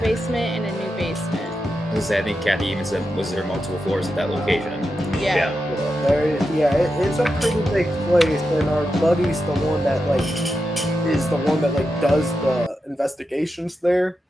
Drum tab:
CC |----------------|----------------|x---------------|----------------|
HH |o-o-o-o-o-o-o-o-|o-o-o-o---------|----o---o---o---|o---o---o---o---|
SD |--------o-------|--------oo-oo-oo|--------o-------|--------o-------|
BD |o-----o---o-o---|o-----o-----o---|o-----o---o-o---|o-----o---o-o---|

CC |----------------|
HH |o---o---o---o---|
SD |--------o--o----|
BD |o-----o---o-o---|